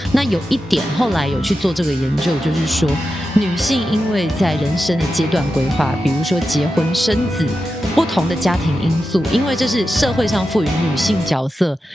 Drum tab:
CC |----------------|x---------------|----------------|----------------|
HH |x-x-x-x-x-x-x---|--x-x-x-x-x-x-xx|x-xxx-x-x-xxx-xx|x-x-x-x-x-x-x-xx|
SD |-o--o-------o-o-|----o----o--o---|----o-------o---|----o-------o---|
FT |---------------o|----------------|----------------|----------------|
BD |o-----o---------|o---o---o---o---|o---o---o---o---|o---o---o---o---|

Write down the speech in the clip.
那有一点后来有去做这个研究，就是说女性因为在人生的阶段规划，比如说结婚生子。不同的家庭因素，因为这是社会上赋予女性角色